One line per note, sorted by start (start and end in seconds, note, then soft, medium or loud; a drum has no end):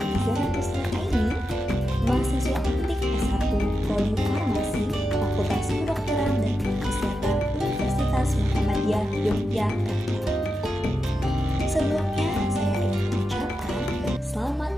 0.00 0.12 D#2 medium
0.00 0.14 D#3 soft
0.00 0.15 A#3 medium
0.00 0.15 C4 medium
0.00 0.34 C4 medium
0.00 0.15 G4 medium
0.15 1.05 G2 medium
0.15 0.53 D#3 soft
0.15 0.53 A#3 soft
0.15 0.54 C4 soft
0.15 0.55 G4 medium
0.15 high bongo medium
0.15 low bongo medium
0.15 high conga medium
0.15 short guiro medium
0.35 0.72 D4 medium
0.35 high bongo soft
0.35 high conga medium
0.35 short guiro medium
0.54 0.91 G3 medium
0.54 0.92 B3 medium
0.54 0.92 F4 medium
0.54 high bongo medium
0.54 high conga soft
0.54 long guiro medium
0.54 claves medium
0.74 1.11 F4 medium
0.74 high conga soft
0.92 1.11 G3 soft
0.92 1.11 B3 soft
0.92 1.10 F4 medium
0.92 high bongo medium
0.92 high conga medium
0.92 short guiro medium
1.11 1.47 D2 medium
1.11 1.49 B3 medium
1.11 1.30 B3 soft
1.11 1.30 F4 medium
1.11 high bongo soft
1.11 short guiro medium
1.30 muted nylon-string guitar stroke medium
1.30 high bongo medium
1.30 high conga soft
1.30 long guiro medium
1.30 claves medium
1.49 1.67 D2 medium
1.49 1.69 B3 medium
1.49 1.87 D4 medium
1.49 1.68 F4 medium
1.49 high conga soft
1.68 2.58 C2 medium
1.68 2.06 G3 soft
1.68 2.07 B3 soft
1.68 2.07 F4 medium
1.68 high bongo medium
1.68 low bongo medium
1.68 high conga medium
1.68 short guiro medium
1.68 claves medium
1.88 2.06 C5 medium
1.88 high bongo soft
1.88 short guiro medium
2.07 2.44 C3 medium
2.07 2.45 D#3 medium
2.07 2.45 A#3 medium
2.07 2.44 C4 medium
2.07 2.45 C4 medium
2.07 2.45 G4 medium
2.07 high bongo medium
2.07 high conga soft
2.07 long guiro medium
2.27 high conga soft
2.45 2.64 D#3 soft
2.45 2.64 A#3 medium
2.45 2.65 C4 medium
2.45 2.64 D#4 medium
2.45 2.63 G4 medium
2.45 high bongo medium
2.45 high conga medium
2.45 short guiro medium
2.45 claves medium
2.64 3.17 D#2 medium
2.64 2.83 D#3 medium
2.64 2.83 A#3 medium
2.64 2.83 C4 medium
2.64 3.01 G4 medium
2.64 2.83 G4 medium
2.64 high bongo soft
2.64 high conga medium
2.64 short guiro medium
2.83 muted nylon-string guitar stroke medium
2.83 high bongo medium
2.83 high conga soft
2.83 long guiro medium
3.01 3.20 D#3 medium
3.01 3.21 A#3 medium
3.01 3.39 C4 medium
3.01 3.21 C4 medium
3.01 3.20 G4 medium
3.01 high bongo soft
3.01 high conga soft
3.01 claves medium
3.21 4.11 G#1 medium
3.21 3.59 D#3 soft
3.21 3.59 A#3 soft
3.21 3.59 C4 medium
3.21 3.60 G4 soft
3.21 high bongo medium
3.21 low bongo medium
3.21 high conga medium
3.21 short guiro medium
3.41 3.78 D#4 medium
3.41 high bongo soft
3.41 high conga medium
3.41 short guiro medium
3.60 3.97 D#3 medium
3.60 3.97 C4 medium
3.60 3.98 D#4 medium
3.60 3.98 G#4 medium
3.60 high bongo medium
3.60 high conga soft
3.60 long guiro medium
3.60 claves medium
3.79 high conga soft
3.98 4.16 G3 soft
3.98 4.16 C4 soft
3.98 4.17 D#4 medium
3.98 4.16 G#4 medium
3.98 high bongo medium
3.98 high conga medium
3.98 short guiro medium
4.16 4.52 D#2 medium
4.16 4.35 G3 medium
4.16 4.54 C4 medium
4.16 4.35 C4 medium
4.16 4.35 D#4 medium
4.16 4.36 G#4 medium
4.16 high bongo soft
4.16 short guiro medium
4.35 muted nylon-string guitar stroke medium
4.35 high bongo medium
4.35 high conga soft
4.35 long guiro medium
4.35 claves medium
4.54 4.72 D#2 medium
4.54 4.74 G3 medium
4.54 4.73 C4 medium
4.54 4.73 D#4 medium
4.54 4.92 D#4 medium
4.54 4.73 G#4 medium
4.54 high conga soft
4.73 5.63 D2 medium
4.73 5.12 C4 medium
4.73 5.12 D#4 medium
4.73 5.12 G#4 medium
4.73 high bongo medium
4.73 low bongo medium
4.73 high conga medium
4.73 short guiro medium
4.73 claves medium
4.93 5.12 D5 medium
4.93 high bongo soft
4.93 short guiro medium
5.11 5.49 D3 medium
5.11 5.50 A3 medium
5.11 5.50 D4 medium
5.11 5.51 F#4 medium
5.11 high bongo medium
5.11 high conga soft
5.11 long guiro medium
5.31 high conga soft
5.50 5.69 D3 soft
5.50 5.69 A3 medium
5.50 5.69 D4 medium
5.50 5.69 F#4 medium
5.50 5.68 F#4 soft
5.50 high bongo medium
5.50 high conga medium
5.50 short guiro medium
5.50 claves medium
5.69 6.22 A1 medium
5.69 5.88 A3 medium
5.69 5.88 D4 medium
5.69 5.88 F#4 medium
5.69 6.07 A4 medium
5.69 high bongo soft
5.69 high conga medium
5.69 short guiro medium
5.88 muted nylon-string guitar stroke medium
5.88 high bongo medium
5.88 high conga soft
5.88 long guiro medium
6.07 6.26 A3 medium
6.07 6.45 D4 medium
6.07 6.26 D4 medium
6.07 6.26 F#4 medium
6.07 high bongo soft
6.07 high conga soft
6.07 claves medium
6.26 7.16 G1 medium
6.26 6.63 D3 medium
6.26 6.64 A3 soft
6.26 6.65 D4 medium
6.26 6.65 F#4 medium
6.26 high bongo medium
6.26 low bongo medium
6.26 high conga medium
6.26 short guiro medium
6.46 high bongo soft
6.46 high conga medium
6.46 short guiro medium
6.64 7.02 B2 medium
6.64 7.02 D3 medium
6.64 7.02 G3 medium
6.64 7.02 B3 medium
6.64 7.02 G4 medium
6.64 high bongo medium
6.64 long guiro medium
6.64 claves medium
6.83 7.21 B4 medium
6.83 high conga soft
7.02 7.21 D3 soft
7.02 7.22 G3 medium
7.02 7.22 B3 medium
7.02 7.21 G4 soft
7.02 high bongo medium
7.02 high conga medium
7.02 short guiro medium
7.22 7.57 B1 medium
7.22 7.41 D3 medium
7.22 7.41 G3 medium
7.22 7.41 B3 medium
7.22 7.59 D4 medium
7.22 7.40 G4 medium
7.22 high bongo soft
7.22 short guiro medium
7.41 muted nylon-string guitar stroke medium
7.41 high bongo medium
7.41 high conga soft
7.41 long guiro medium
7.41 claves medium
7.60 7.78 B1 medium
7.60 7.78 D3 soft
7.60 7.79 G3 medium
7.60 7.79 B3 medium
7.60 7.97 G4 medium
7.60 7.79 G4 medium
7.60 high conga soft
7.79 8.69 C2 medium
7.79 8.17 D3 soft
7.79 8.17 G3 medium
7.79 8.17 B3 soft
7.79 8.18 G4 medium
7.79 high bongo medium
7.79 low bongo medium
7.79 high conga medium
7.79 short guiro medium
7.79 claves medium
7.98 8.17 D#5 medium
7.98 high bongo soft
7.98 high conga medium
7.98 short guiro medium
8.17 8.54 C3 medium
8.17 8.54 D#3 medium
8.17 8.54 G3 medium
8.17 8.55 D4 medium
8.17 8.55 G4 medium
8.17 high bongo medium
8.17 high conga soft
8.17 long guiro medium
8.37 high conga soft
8.55 8.73 D#3 medium
8.55 8.74 G3 medium
8.55 8.74 D4 medium
8.55 8.74 G4 medium
8.55 8.73 G4 medium
8.55 high bongo medium
8.55 high conga medium
8.55 short guiro medium
8.55 claves medium
8.74 9.28 G2 medium
8.74 8.92 D#3 medium
8.74 8.93 G3 medium
8.74 8.93 D4 medium
8.74 8.93 G4 medium
8.74 9.11 C5 medium
8.74 high bongo soft
8.74 high conga medium
8.74 short guiro medium
8.93 muted nylon-string guitar stroke medium
8.93 high bongo medium
8.93 high conga soft
8.93 long guiro medium
9.12 9.30 D#3 medium
9.12 9.31 G3 medium
9.12 9.32 D4 medium
9.12 9.31 G4 medium
9.12 high bongo soft
9.12 high conga soft
9.12 claves medium
9.31 10.21 G#2 medium
9.31 9.69 D#3 soft
9.31 9.69 G3 soft
9.31 9.69 D4 soft
9.31 9.70 G4 medium
9.31 high bongo medium
9.31 low bongo medium
9.31 high conga medium
9.31 short guiro medium
9.50 high bongo soft
9.50 high conga medium
9.50 short guiro medium
9.69 10.07 G#3 medium
9.69 10.08 C4 medium
9.69 10.08 F4 medium
9.69 high bongo medium
9.69 high conga soft
9.69 long guiro medium
9.69 claves medium
9.89 10.26 C5 medium
9.89 high conga soft
10.08 10.26 G#3 medium
10.08 10.27 C4 medium
10.08 10.25 F4 medium
10.08 high bongo medium
10.08 high conga medium
10.08 short guiro medium
10.26 10.80 D#2 medium
10.26 10.45 C4 medium
10.26 10.64 D#4 medium
10.26 10.45 F4 medium
10.26 high bongo soft
10.26 short guiro medium
10.45 muted nylon-string guitar stroke medium
10.45 high bongo medium
10.45 high conga soft
10.45 long guiro medium
10.45 claves medium
10.65 10.84 C4 medium
10.65 10.83 F4 medium
10.65 11.02 G#4 medium
10.65 high conga soft
10.83 11.73 C2 medium
10.83 11.22 G#3 soft
10.83 11.22 C4 medium
10.83 11.22 F4 medium
10.83 high bongo medium
10.83 low bongo medium
10.83 high conga medium
10.83 short guiro medium
10.83 claves medium
11.03 11.22 C5 medium
11.03 high bongo soft
11.03 short guiro medium
11.22 11.59 C3 medium
11.22 11.59 D#3 medium
11.22 11.60 A#3 medium
11.22 11.59 C4 medium
11.22 11.60 C4 medium
11.22 11.60 G4 medium
11.22 high bongo medium
11.22 high conga soft
11.22 long guiro medium
11.41 high conga soft
11.59 11.79 D#3 soft
11.59 11.79 A#3 medium
11.59 11.78 C4 soft
11.59 11.79 D#4 medium
11.59 11.77 G4 medium
11.59 high bongo medium
11.59 high conga medium
11.59 short guiro medium
11.59 claves medium
11.78 12.32 G2 medium
11.78 11.98 D#3 medium
11.78 11.98 A#3 medium
11.78 11.97 C4 medium
11.78 11.97 G4 medium
11.78 12.16 G4 medium
11.78 high bongo soft
11.78 high conga medium
11.78 short guiro medium
11.98 muted nylon-string guitar stroke medium
11.98 high bongo medium
11.98 high conga soft
11.98 long guiro medium
12.17 12.35 D#3 medium
12.17 12.35 A#3 medium
12.17 12.35 C4 medium
12.17 12.54 C4 medium
12.17 12.35 G4 medium
12.17 high bongo soft
12.17 high conga soft
12.17 claves medium
12.36 13.25 G2 medium
12.36 12.73 D#3 soft
12.36 12.73 A#3 soft
12.36 12.74 C4 medium
12.36 12.74 G4 medium
12.36 high bongo medium
12.36 low bongo medium
12.36 high conga medium
12.36 short guiro medium
12.55 12.92 D4 medium
12.55 high bongo soft
12.55 high conga medium
12.55 short guiro medium
12.74 13.11 G3 medium
12.74 13.12 B3 medium
12.74 13.12 F4 medium
12.74 high bongo medium
12.74 high conga soft
12.74 long guiro medium
12.74 claves medium
12.93 13.30 F4 medium
12.93 high conga soft
13.12 13.31 G3 soft
13.12 13.31 B3 soft
13.12 13.30 F4 medium
13.12 high bongo medium
13.12 high conga medium
13.12 short guiro medium
13.31 13.66 D2 medium
13.31 13.68 B3 medium
13.31 13.50 B3 medium
13.31 13.49 F4 medium
13.31 high bongo soft
13.31 short guiro medium
13.50 muted nylon-string guitar stroke medium
13.50 high bongo medium
13.50 high conga soft
13.50 long guiro medium
13.50 claves medium
13.69 13.87 C2 medium
13.69 13.88 B3 medium
13.69 14.06 D4 medium
13.69 13.87 F4 medium
13.69 high bongo medium
13.69 high conga soft
13.88 14.17 D2 medium
13.88 14.17 G3 medium
13.88 14.17 B3 medium
13.88 14.17 F4 medium
13.88 high bongo medium
13.88 high conga medium
13.88 short guiro medium
13.88 claves medium
14.07 14.17 C5 medium
14.07 low bongo medium
14.07 high conga medium
14.07 short guiro medium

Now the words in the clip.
Dwi Zaratus Nur Aini Mahasiswa aktif S1 Prodi Farmasi Fakultas Kedokteran dan Ilmu Kesehatan Universitas Muhammadiyah Yogyakarta. Sebelumnya, saya ingin mengucapkan selamat